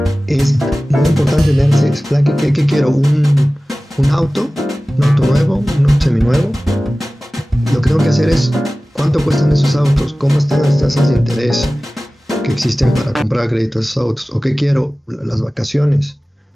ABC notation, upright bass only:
X:1
M:4/4
L:1/8
Q:"Swing" 1/4=182
K:Fmix
V:1 name="Upright bass" clef=bass
G,,2 B,,2 C,2 G,, z | G,, A,,2 z4 z | z8 | C, E,2 z2 C, B,, _A,, |
A,, B,, C, D, E, C, A,, F,, | G,, B,, z3 B,,2 _A,,- | _A,,2 =B,, z4 D,- | D, C,3 E, z3 |
z C,2 ^A,,3 D, z | z4 z =B,, C, D, |]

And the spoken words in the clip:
Es muy importante tener ese plan. ¿Qué, quiero? ¿Un, ¿Un, auto? ¿Un auto nuevo? ¿Un auto seminuevo? Lo que tengo que hacer es cuánto cuestan esos autos, cómo están las tasas de interés que existen para comprar crédito a esos autos, o qué quiero, las vacaciones,